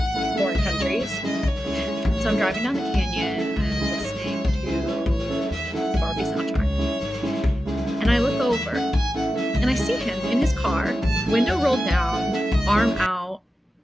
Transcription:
Already playing: A1 F#5
0.14 A3 C#4 E4 A4, snare
0.34 A3 C#4 E4 A4 E5, snare
0.55 C#2 D#5, kick
0.67 snare
0.78 G#3 C#4 E4 G#4 C#5, snare
0.99 G#1, snare
1.03 E5
1.11 snare
1.22 G#3 C#4 E4 G#4, snare
1.27 D#5
1.33 snare
1.43 C#2, kick
1.48 C#5
1.55 snare
1.65 G#3 C#4 E4 G#4, snare
1.75 snare
1.86 G#3 C#4 E4 G#4
1.95 snare
2.05 A1, kick
2.10 C#5
2.17 snare
2.28 A3 C#4 E4 A4, snare
2.39 snare
2.49 E2, snare
2.54 E5
2.62 snare
2.73 A3 C#4 E4 A4, snare
2.77 F#5
2.94 A1, kick
2.99 G#5
3.15 A3 C#4 E4 A4, snare
3.21 F#5
3.36 A3 C#4 E4 A4, snare
3.41 E5
3.51 E5
3.56 C#2, kick
3.61 D#5
3.70 snare
3.80 G#3 C#4 E4 G#4, snare
3.92 snare
4.00 G#1, snare
4.05 C#5
4.14 snare
4.24 G#3 C#4 E4 G#4, snare
4.45 C#2 C5, kick
4.64 G#3 C#4 E4 G#4, snare
4.84 G#3 C#4 E4 G#4, snare
4.88 C#5
5.06 A1 C#5, kick
5.19 snare
5.28 A3 C#4 E4 A4, snare
5.40 snare
5.50 E2 E5, snare
5.63 snare
5.72 A3 C#4 E4 A4 F#5, snare
5.94 A1 G#5, kick
6.15 A3 C#4 E4 A4 F#5, snare
6.34 A3 C#4 E4 A4, snare
6.39 E5
6.55 C#2, kick
6.60 C#5
6.77 G#3 C#4 E4 G#4, snare
7.00 G#1, snare
7.13 snare
7.22 G#3 C#4 E4 G#4, snare
7.34 snare
7.44 C#2, kick
7.65 G#3 C#4 E4 G#4, snare
7.76 snare
7.85 G#3 C#4 E4 G#4, snare
7.96 snare
8.05 A1 C#5, kick
8.18 snare
8.28 A3 C#4 E4 A4, snare
8.39 snare
8.49 E2 E5, snare
8.61 snare
8.71 A3 C#4 E4 A4 F#5, snare
8.93 A1 G#5, kick
9.14 A3 C#4 E4 A4 F#5, snare
9.33 A3 C#4 E4 A4 E5, snare
9.54 C#2 D#5, kick
9.68 snare
9.78 G#3 C#4 E4 G#4, snare
9.89 snare
9.97 G#1 C#5, snare
10.11 snare
10.22 G#3 C#4 E4 G#4, snare
10.42 C#2 C5, kick
10.64 G#3 C#4 E4 G#4, snare
10.84 G#3 C#4 E4 G#4 C#5, snare
11.02 A1 A5, kick
11.15 snare
11.25 A3 C#4 E4 A4 G#5, snare
11.37 snare
11.47 E2 F#5, snare
11.59 snare
11.70 A3 C#4 E4 A4 G#5, snare
11.91 A1 F#5, kick
12.11 A3 C#4 E4 A4, snare
12.31 A3 C#4 E4 A4 E5, snare
12.52 C#2 D#5, kick
12.64 snare
12.74 G#3 C#4 E4 G#4 C#5, snare
12.86 snare
12.95 G#1 E5, snare

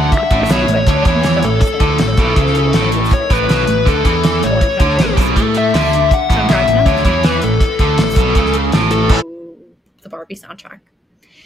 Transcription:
Already playing: D2 D3 F#5
0.12 E5, kick, closed hi-hat
0.31 A1 A2, kick, closed hi-hat
0.49 B1 B2 C#5, snare, closed hi-hat
0.67 A1 A2, closed hi-hat
0.87 D2 D3 C#5, kick, closed hi-hat
1.05 E2 E3, kick, closed hi-hat
1.23 snare, closed hi-hat
1.43 A1 A2 A4, closed hi-hat
1.61 A4, kick, closed hi-hat
1.80 D2 D3, kick, closed hi-hat
1.98 A1 A2, snare, closed hi-hat
2.17 B1 B2, kick, closed hi-hat
2.36 C#2 C#3, kick, closed hi-hat
2.47 snare
2.55 closed hi-hat
2.73 A1 A2, snare, closed hi-hat
2.92 closed hi-hat
3.11 C#5, kick, closed hi-hat
3.30 A1 A2 B4, kick, closed hi-hat
3.49 B1 B2, snare, closed hi-hat
3.67 A1 A2, closed hi-hat
3.86 D2 D3 A4, kick, closed hi-hat
4.05 E2 E3, kick, closed hi-hat
4.24 snare, closed hi-hat
4.43 A1 A2 C#5, closed hi-hat
4.61 kick, closed hi-hat
4.80 D2 D3, kick, closed hi-hat
4.99 A1 A2, snare, closed hi-hat
5.16 B1 B2, kick, closed hi-hat
5.36 A2 A3, kick, closed hi-hat
5.54 E5, closed hi-hat
5.74 D2 D3, snare, closed hi-hat
5.93 closed hi-hat
6.11 F#5, kick, closed hi-hat
6.30 A1 A2, kick, closed hi-hat
6.49 B1 B2 E5, snare, closed hi-hat
6.67 A1 A2, closed hi-hat
6.86 D2 D3 C#5, kick, closed hi-hat
6.97 snare
7.05 E2 E3, kick, closed hi-hat
7.23 B4, snare, closed hi-hat
7.42 A1 A2 A4, closed hi-hat
7.60 kick, closed hi-hat
7.79 D2 D3, kick, closed hi-hat
7.98 A1 A2, snare, closed hi-hat
8.16 B1 B2, kick, closed hi-hat
8.35 C#2 C#3, kick, closed hi-hat
8.45 snare
8.53 closed hi-hat
8.72 A1 A2, snare, closed hi-hat
8.91 A4, closed hi-hat
9.09 A1 A2 E3 A3 C#4 E4 C#5 A5 E6, kick, crash

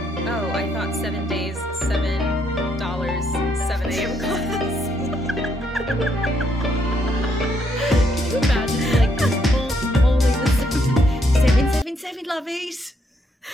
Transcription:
Already playing: D#2 F3 A#3 D4 D#4 G4 F5 D6
0.17 F3 A#3 D4 D#4 F4 G4 A#4 C5
0.43 G4
0.54 F3 A#3 D4 D#4 F4 G4 D5
0.93 F3 A#3 D4 D#4 G4
1.18 muted clean electric guitar stroke
1.30 F3 A#3 D4 D#4 F4 G4 D5
1.56 A#4, muted clean electric guitar stroke
1.69 muted clean electric guitar stroke
1.81 C2 D#3 A#3 C4 D4 G4 C6, muted clean electric guitar stroke
1.94 D#4 A#4 D5
2.07 G4
2.19 D#3 A#3 C4 D#4 A#4 D#5 A5
2.46 A#4
2.57 D#3 A#3 C4 D#4 G4 A#4 D5
2.96 D#3 A#3 C4 G4 D5
3.09 A5
3.21 muted clean electric guitar stroke
3.34 D#3 A#3 C4 D4 D#4 G4 A#4 C5 G5
3.60 D5, muted clean electric guitar stroke
3.73 muted clean electric guitar stroke
3.84 F1 F3 A#3 C4 D#4 G4 F5 G5, muted clean electric guitar stroke, riser
3.98 G4 A#4 D#5
4.23 F3 A#3 C4 D#4 G4 A#4 D#5 A5
4.49 G4
4.60 F3 A#3 C4 D#4 G4 A#4 D#5
4.99 F3 A#3 C4 D#4 G4
5.25 muted clean electric guitar stroke
5.37 F3 A#3 C4 D#4 G4 A#4 D#5
5.63 A#4, muted clean electric guitar stroke
5.75 muted clean electric guitar stroke
5.88 A#1 F3 A#3 C4 D4 A4 D5 A5 C6, muted clean electric guitar stroke
6.01 A4 C5 D5
6.14 G4
6.26 F3 A#3 C4 D4 A4 C5 D5
6.64 F3 A#3 C4 D4 A4 C5 D5
7.03 F3 A#3 C4 D4 A4
7.28 muted clean electric guitar stroke
7.40 F3 A#3 C4 D4 A4 C5 D5
7.66 muted clean electric guitar stroke
7.79 muted clean electric guitar stroke
7.91 D#2 F3 A#3 D#4 F4 G4 D5 F5 D6, kick, closed hi-hat, crash, shaker
8.17 open hi-hat, shaker
8.30 F3 A#3 D#4 A#4 D5, closed hi-hat, shaker
8.42 kick, snare, closed hi-hat, shaker
8.55 G4, muted clean electric guitar stroke, high conga
8.67 D#2 F3 A#3 D4 D#4 G4, muted clean electric guitar stroke, open hi-hat, shaker
8.81 D#1, closed hi-hat, shaker
8.93 A#1 D#4 F4 G4 D5, kick, closed hi-hat, shaker
9.06 F3 A#3 D#4 G4 D5
9.19 G2, open hi-hat, low conga, shaker
9.31 D#4 F4 G4 D5, closed hi-hat, shaker
9.44 F3 A#3 D4 D#4 G4, kick, snare, closed hi-hat, shaker
9.69 D#1 A#4, muted clean electric guitar stroke, open hi-hat, shaker
9.82 closed hi-hat, high conga, low conga, shaker
9.95 C2 D#3 A#3 C4 D#4 G4 A#4 C5 D5 C6, kick, closed hi-hat, low conga, shaker
10.20 G4, open hi-hat, shaker
10.33 D#3 A#3 C4 A#4 D5 A5, closed hi-hat, shaker
10.46 kick, snare, closed hi-hat, shaker
10.59 A#4, muted clean electric guitar stroke, high conga
10.71 C2 D#3 A#3 C4 G4 A#4, muted clean electric guitar stroke, open hi-hat, shaker
10.84 C3, closed hi-hat, shaker
10.96 F2 D#4 A#4 C5 F5, kick, closed hi-hat, shaker
11.09 D#3 A#3 C4 G4
11.22 C2, open hi-hat, shaker
11.34 D#4 A#4 C5 D#5, closed hi-hat, shaker
11.36 shaker
11.47 D#3 A#3 C4 D4 G4, kick, snare, closed hi-hat, shaker
11.60 C2, low conga
11.73 muted clean electric guitar stroke, open hi-hat, high conga, shaker

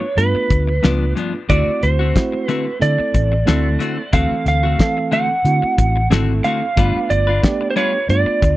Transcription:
Already playing: C#5
0.01 muted clean electric guitar stroke
0.16 G2 A3 B3 D4 F4 B4, closed hi-hat
0.35 muted fingered electric bass stroke, muted clean electric guitar stroke
0.50 D2, muted clean electric guitar stroke, kick, closed hi-hat
0.67 muted clean electric guitar stroke
0.82 C#2 G2 F3 A3 B3 D4 F4, snare, closed hi-hat
1.15 G2 F3 B3 D4, closed hi-hat
1.34 muted clean electric guitar stroke
1.49 D2 D3 A3 C4 E4 F#4 D5, kick, closed hi-hat
1.67 muted fingered electric bass stroke
1.83 D2 C5, muted clean electric guitar stroke, closed hi-hat
1.99 A3 C4 F#4
2.15 A3 C4 E4 F#4, muted clean electric guitar stroke, kick, snare, closed hi-hat
2.32 muted clean electric guitar stroke
2.46 D3 A3 C4 B4, closed hi-hat
2.51 F#4
2.66 muted clean electric guitar stroke
2.80 D3 A3 C4 E4 A4 D5, closed hi-hat
2.98 muted clean electric guitar stroke, muted fingered electric bass stroke
3.14 A1, muted clean electric guitar stroke, kick, closed hi-hat
3.32 muted clean electric guitar stroke
3.46 D2 D3 A3 C4 E4 F#4 A4, snare, closed hi-hat
3.79 D3 A3 C4 F#4, closed hi-hat
3.98 muted clean electric guitar stroke
4.13 D2 D3 E3 A3 C4 F#4 A4 F5, kick, closed hi-hat
4.31 muted fingered electric bass stroke
4.46 D2 F5, muted clean electric guitar stroke, snare, closed hi-hat
4.63 A3 C4 F#4
4.78 E3 A3 C4 A4, muted clean electric guitar stroke, kick, snare, closed hi-hat
4.97 muted clean electric guitar stroke
5.12 D3 A3 C4 F#4 F#5, closed hi-hat
5.29 muted clean electric guitar stroke
5.45 D3 A3 C4 E4 F#4, closed hi-hat
5.62 muted clean electric guitar stroke, muted fingered electric bass stroke
5.78 A1, muted clean electric guitar stroke, kick, closed hi-hat
5.96 muted clean electric guitar stroke
6.10 G#1 D3 A3 C4 E4 F#4 A4, snare, closed hi-hat
6.44 D3 A3 C4 F#4 F5, closed hi-hat
6.61 muted clean electric guitar stroke
6.76 G1 G3 A3 B3 D4 F4 B4, kick, closed hi-hat
7.10 G1 D5, muted clean electric guitar stroke, closed hi-hat
7.27 D4 F4 B4
7.43 A3 B3 D4 G4, muted clean electric guitar stroke, kick, snare, closed hi-hat
7.61 muted clean electric guitar stroke
7.71 C5
7.76 G3 D4 F4 B4 C#5, closed hi-hat
7.93 muted clean electric guitar stroke
8.09 G2 A3 B3 D4 F4 D5, closed hi-hat
8.26 muted fingered electric bass stroke, muted clean electric guitar stroke
8.42 D2, muted clean electric guitar stroke, kick, closed hi-hat

